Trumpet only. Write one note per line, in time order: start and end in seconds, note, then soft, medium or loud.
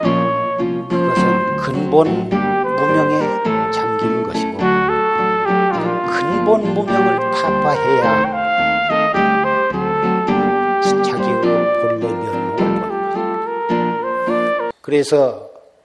0.05 0.62 C#5 medium
0.93 1.71 C5 loud
2.33 2.61 G4 medium
2.64 3.23 C5 medium
3.21 3.49 A#4 medium
3.47 4.34 A4 medium
4.61 4.91 F#4 loud
4.89 5.47 A4 loud
5.45 5.73 G4 medium
5.72 5.80 F4 medium
5.79 5.87 D#4 medium
5.85 6.59 F4 medium
6.87 7.20 G4 medium
7.18 7.76 C5 medium
7.75 8.03 A#4 medium
8.02 8.26 C5 loud
8.25 8.35 G5 medium
8.33 8.91 F5 loud
8.90 9.13 D#5 medium
9.14 9.46 G4 medium
9.45 9.71 C5 loud
9.73 10.31 A4 medium
10.30 11.18 G4 medium
11.19 11.43 C5 medium
11.45 11.98 D5 medium
12.04 12.62 A#4 medium
12.60 12.92 A4 medium
12.90 13.18 G4 medium
13.16 13.49 A4 medium
13.47 14.05 A#4 medium
14.03 14.32 C5 medium
14.30 14.62 D5 medium
14.60 14.71 A#4 medium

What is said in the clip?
그것은 근본 무명에 잠기는 것이고 그 근본 무명을 타파해야 자기의 본래 면목을 보는 것입니다. 그래서